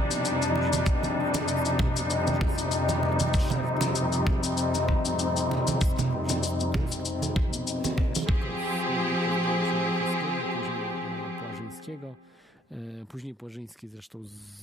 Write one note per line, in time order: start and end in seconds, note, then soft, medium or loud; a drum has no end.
0.00 8.24 F2 medium
0.00 8.24 C3 medium
0.00 8.25 G3 medium
0.00 3.30 D4 medium
0.00 8.24 D#4 medium
0.11 cabasa medium
0.25 cabasa soft
0.42 cabasa soft
0.56 muted conga soft
0.73 high conga medium
0.73 cabasa medium
0.86 kick loud
0.86 cabasa soft
1.03 high conga soft
1.03 cabasa soft
1.34 muted conga medium
1.34 cabasa medium
1.48 cabasa medium
1.65 cabasa soft
1.79 kick medium
1.79 muted conga medium
1.79 low conga medium
1.97 cabasa medium
2.10 cabasa soft
2.27 high conga medium
2.27 cabasa soft
2.41 kick loud
2.41 muted conga medium
2.58 cabasa medium
2.71 cabasa soft
2.89 muted conga soft
2.89 high conga medium
2.89 cabasa soft
3.03 muted conga soft
3.20 high conga medium
3.20 cabasa medium
3.34 8.25 C4 medium
3.34 kick loud
3.34 cabasa soft
3.50 high conga medium
3.50 low conga medium
3.50 cabasa soft
3.81 muted conga medium
3.81 cabasa medium
3.95 cabasa medium
4.12 cabasa soft
4.27 kick medium
4.27 muted conga medium
4.43 cabasa medium
4.57 cabasa soft
4.74 muted conga soft
4.74 cabasa soft
4.88 kick medium
4.88 high conga medium
5.05 cabasa medium
5.19 cabasa soft
5.37 cabasa soft
5.51 muted conga soft
5.67 high conga medium
5.67 cabasa medium
5.81 kick loud
5.81 cabasa soft
5.99 high conga medium
5.99 low conga medium
5.99 cabasa soft
6.29 muted conga medium
6.29 cabasa medium
6.43 cabasa medium
6.60 cabasa soft
6.74 kick medium
6.74 muted conga medium
6.74 low conga medium
6.92 cabasa medium
7.05 cabasa soft
7.22 high conga medium
7.22 cabasa soft
7.36 kick medium
7.36 muted conga medium
7.53 cabasa medium
7.67 cabasa soft
7.84 muted conga soft
7.84 high conga medium
7.84 cabasa soft
7.98 kick medium
7.98 muted conga soft
8.15 high conga medium
8.15 cabasa medium
8.29 11.52 F3 medium
8.29 11.52 C4 medium
8.29 11.52 G4 medium
8.29 11.52 G#4 medium
8.29 kick loud